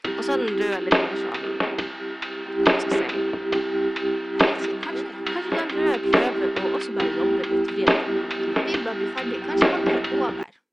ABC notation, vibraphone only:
X:1
M:4/4
L:1/16
Q:"Swing 16ths" 1/4=69
K:Clyd
V:1 name="Vibraphone"
[G,CEG]8- [G,CEG]3 [G,CEG]4- [G,CEG] | [G,CEG]8- [G,CEG]2 [G,CEG]6 | [G,B,EG]8- [G,B,EG]3 [G,B,EG]4- [G,B,EG] |]